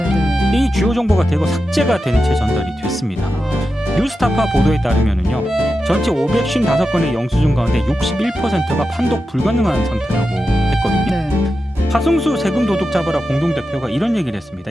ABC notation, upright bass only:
X:1
M:3/4
L:1/8
Q:"Swing" 1/4=173
K:Dm
V:1 name="Upright bass" clef=bass
C,,6 | F,,6 | D,,6 | G,,,6 |
A,,,2 B,,,2 ^C,,2 | D,,6 | A,,,6 | B,,,2 C,,2 D,,2 |
E,,6 | D,,2 C,,2 B,,,2 | A,,,2 B,,,2 ^C,,2 | D,,6- |
D,,6 |]